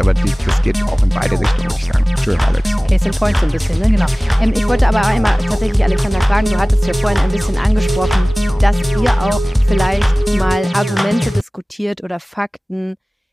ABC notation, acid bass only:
X:1
M:4/4
L:1/16
Q:"Swing 16ths" 1/4=126
K:Fm
V:1 name="Acid bass" clef=bass
F,, F, C, E,, F, F,, A, F,,, F,, F, C, A,, F, F, F,,, F,,, | F,, F, C, E,, F, F,, A, F,,, F,, F, F,, F,, F,,, B,, F,, F,, | F,, F, C, E,, F, F,, A, F,,, F,, F, C, A,, F, F, F,,, F,,, | F,, F, C, E,, F, F,, A, F,,, F,, F, C, A,, F, F, F,,, F,,, |
F,, F, C, E,, F, F,, A, F,,, F,, F, C, A,, F, F, F,,, F,,, | F,, F, C, E,, F, F,, A, F,,, F,, F, C, A,, F, F, F,,, F,,, |]